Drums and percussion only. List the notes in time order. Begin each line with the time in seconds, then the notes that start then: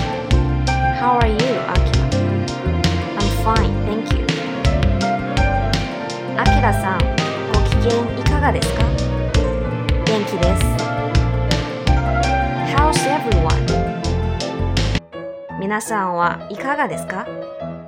0.31 kick, closed hi-hat
0.67 closed hi-hat
1.21 kick
1.39 snare, closed hi-hat
1.75 kick, closed hi-hat
1.94 kick, closed hi-hat
2.12 closed hi-hat
2.48 closed hi-hat
2.84 snare, closed hi-hat
3.20 open hi-hat
3.56 kick, closed hi-hat
4.11 kick
4.29 snare, closed hi-hat
4.65 kick, closed hi-hat
4.83 kick
5.01 closed hi-hat
5.37 kick, closed hi-hat
5.73 snare, closed hi-hat
6.10 closed hi-hat
6.46 kick, closed hi-hat
7.00 kick
7.18 snare, closed hi-hat
7.54 kick, closed hi-hat
7.72 kick
7.90 closed hi-hat
8.26 kick, closed hi-hat
8.62 snare, closed hi-hat
8.80 kick
8.98 closed hi-hat
9.34 kick, closed hi-hat
9.89 kick
10.07 snare, closed hi-hat
10.43 kick, closed hi-hat
10.61 kick
10.79 closed hi-hat
11.15 kick, closed hi-hat
11.51 snare, closed hi-hat
11.87 kick, closed hi-hat
12.23 closed hi-hat
12.78 kick
12.96 snare, closed hi-hat
13.32 kick, closed hi-hat
13.50 kick, closed hi-hat
13.68 closed hi-hat
14.04 closed hi-hat
14.40 closed hi-hat
14.77 snare, open hi-hat
14.95 snare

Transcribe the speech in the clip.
How are you, Akira? I'm fine, thank you. アキラさん、ご機嫌いかがですか元気です。How's everyone? 皆さんはいかがですか